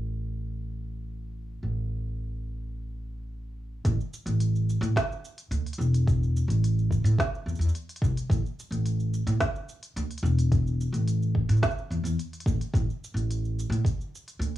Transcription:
Already playing: A1
1.63 A1
3.85 A1, kick, open hi-hat, cabasa
4.00 cabasa
4.13 cabasa
4.26 A1, open hi-hat, cabasa
4.40 open hi-hat, cabasa
4.55 cabasa
4.69 cabasa
4.81 A2, open hi-hat, cabasa
4.96 kick, snare, open hi-hat, cabasa
5.12 cabasa
5.25 cabasa
5.38 open hi-hat, cabasa
5.51 D2, open hi-hat, cabasa
5.66 open hi-hat, cabasa
5.73 open hi-hat
5.78 E1, cabasa
5.94 open hi-hat, cabasa
6.07 kick, open hi-hat, cabasa
6.23 cabasa
6.36 cabasa
6.48 A1, open hi-hat, cabasa
6.64 open hi-hat, cabasa
6.79 cabasa
6.91 kick, cabasa
7.04 A2, open hi-hat, cabasa
7.19 kick, snare, open hi-hat, cabasa
7.35 cabasa
7.46 E2, cabasa
7.55 E2, cabasa
7.61 open hi-hat, cabasa
7.69 cabasa
7.75 open hi-hat, cabasa
7.89 open hi-hat, cabasa
7.96 open hi-hat
8.02 C2, kick, cabasa
8.17 open hi-hat, cabasa
8.30 A1, kick, open hi-hat, cabasa
8.46 cabasa
8.59 cabasa
8.71 A1, open hi-hat, cabasa
8.86 open hi-hat, cabasa
9.00 cabasa
9.14 cabasa
9.27 A2, open hi-hat, cabasa
9.41 kick, snare, open hi-hat, cabasa
9.56 cabasa
9.69 cabasa
9.83 open hi-hat, cabasa
9.96 D2, open hi-hat, cabasa
10.11 open hi-hat, cabasa
10.18 open hi-hat
10.23 E1, cabasa
10.39 open hi-hat, cabasa
10.52 kick, open hi-hat, cabasa
10.67 cabasa
10.81 cabasa
10.93 A1, open hi-hat, cabasa
11.08 open hi-hat, cabasa
11.22 cabasa
11.35 kick
11.49 A2, open hi-hat, cabasa
11.57 cabasa
11.63 kick, snare, open hi-hat, cabasa
11.71 cabasa
11.78 cabasa
11.90 E2, open hi-hat
12.03 E2, open hi-hat, cabasa
12.19 open hi-hat, cabasa
12.33 open hi-hat, cabasa
12.40 open hi-hat
12.46 A1, kick, cabasa
12.61 open hi-hat, cabasa
12.73 A1, kick, open hi-hat, cabasa
12.90 cabasa
13.04 cabasa
13.14 A1, open hi-hat, cabasa
13.30 open hi-hat, cabasa
13.45 cabasa
13.59 cabasa
13.70 A2, open hi-hat, cabasa
13.85 kick, open hi-hat, cabasa
14.01 cabasa
14.15 cabasa
14.28 open hi-hat, cabasa
14.39 D2, open hi-hat, cabasa

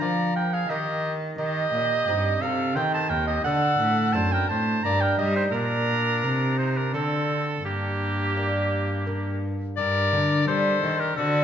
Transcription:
0.00 F3 A#3 F4 D5 A#5
0.35 A#4 G5
0.53 G#4 F5
0.69 D#3 A#3 D#4 G4 D#5
1.38 D#3 G4 D#5
1.73 A#2
2.08 G2 C4 D#4
2.41 C3 A4 F5
2.75 D#3 A3 C4 C5 G5
2.93 C5 A5
3.09 D#2 A#4 G5
3.27 G4 D#5
3.44 D3 A4 F#5
3.79 A2
4.13 F#2 A3 C4 D4 C5 A5
4.32 A#4 G5
4.48 A2 C5 A5
4.83 G2 A#3 D4 D5 A#5
5.00 A#4 G5
5.18 G3 G4 D#5
5.36 D#4 C5
5.52 A#2 D4 A#4
6.23 C3 C4 D#4
6.58 D#4 C5
6.77 D4 A#4
6.93 D3 C4 D4 A4
7.64 G2 A#3 G4
8.37 A#3 D4
9.07 A#3 D4
9.77 G2 A#4 D5
10.12 D3
10.47 G3 A#3 D4 A4 C5
10.83 D#3
10.99 G4 A#4
11.16 D3 C4 D4 F#4 A4

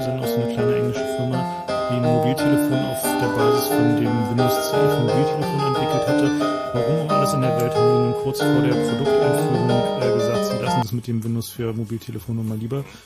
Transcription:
Already playing: C3 F4
0.22 A#2
0.58 G#2
0.95 C3
1.33 F3
1.68 C3 D#4 C5
2.03 D#3
2.38 D3 F4
2.72 C3
3.03 B2 D4 G4
3.22 B4
3.38 C3 G#4
3.55 G4
3.70 D3 F4
4.05 B2
4.38 C3 D#4 G4
4.56 A#4
4.72 D3 G#4
4.91 A#4
5.08 D#3 C5
5.42 F3 G4
5.59 G#4
5.75 D#3 A#4
5.92 D5
6.07 D3 C5
6.25 D5
6.40 C3 D#5
6.75 A#2
7.09 G3 D#4 D#5
7.43 D#3
7.75 G#4
8.39 D3 F4 A#4
8.71 A#2 C5
8.88 A#4
9.05 C3 G#4
9.22 D3
9.38 D#3
9.54 F3
9.69 G3 D#4 A#4
10.01 G#3 C5
10.19 D5
10.34 G3 D#5
10.50 C5
10.66 F3 A#4

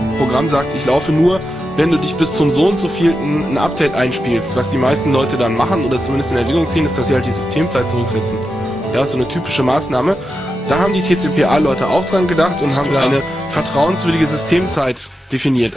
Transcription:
Already playing: A2 D4 E4
0.09 C#4 E4 A4 E5
0.14 E4
0.30 C#5, tambourine
0.45 D3 D4 F#4 A4 D5, tambourine
0.50 D3
0.86 F#4
1.14 G4
1.22 F#4
1.41 tambourine
1.58 F#3 C#4 F#4 A5, tambourine
1.76 B3
1.94 A3 C#4 F#4 A4 F#5
2.13 A3 B4, tambourine
2.30 A3 C#4 F#4 A4 E5, tambourine
2.49 F#5, tambourine
2.66 G3 B3 G4 G5, tambourine
2.85 A5
3.03 B3 D4 E4 G4 B5
3.21 C#4, tambourine
3.39 F#3 B3 D4 G5, tambourine
3.57 A3, tambourine
3.75 E3 B3 G4 G5, tambourine
3.92 G5
4.11 B3 C#4 E4 G4
4.31 C#5, tambourine
4.48 G2 B3 E4 G4 B4 E5, tambourine
4.67 tambourine
4.84 A2 D4 A4 D5, tambourine
5.20 A3 D4 E4 F#4 D5
5.38 D4, tambourine
5.55 A2 A3 C#4 E4 E5, tambourine
5.75 tambourine
5.92 E2 B3 G4 E5, tambourine
6.28 B3 E4 G5
6.46 C#5, tambourine
6.64 F#2 B3 C#4 E4 B4 F#5, tambourine
6.82 E5, tambourine
7.01 G2 B3 G4, tambourine
7.37 B3 D4 D5
7.55 C#5 E5, tambourine
7.73 B2 A3 B3 D4 B4, tambourine
7.92 G3, tambourine
8.10 A2 F#3 A3 D4 A4 D5, tambourine
8.28 C#5
8.46 A2 E3 G4 C#5
8.64 D5, tambourine
8.82 C#3 A3 C#4 E4 E5, tambourine
9.01 G3, tambourine
9.19 D3 F#3 D4 F#5, tambourine
9.56 F#3 A3 D4
9.74 G3, tambourine
9.93 A3 D4, tambourine
10.12 B3, tambourine
10.29 F#3 A3 A4 F#5, tambourine
10.48 G5
10.65 A3 A4 A5
10.84 B5, tambourine
11.01 A3 A4 A5, tambourine
11.19 F#5, tambourine
11.37 G3 D4 B4 G5, tambourine
11.74 B3 D4 B4 E5
11.93 tambourine
12.10 B3 D4 B4 D5, tambourine
12.29 F#5, tambourine
12.47 E3 E4 B4 G5, tambourine
12.64 A5
12.82 B3 E4 B4 B5
13.01 C#6, tambourine
13.18 B3 E4 B4 B5, tambourine
13.37 C#5 G5, tambourine
13.54 A2 E4 D5 A5, tambourine
13.91 D4 E4 A4 F#5
14.11 tambourine
14.27 C#4 E4 A4 C#5 E5, tambourine
14.44 F#5, tambourine
14.62 E2 E4 B4 G5, tambourine

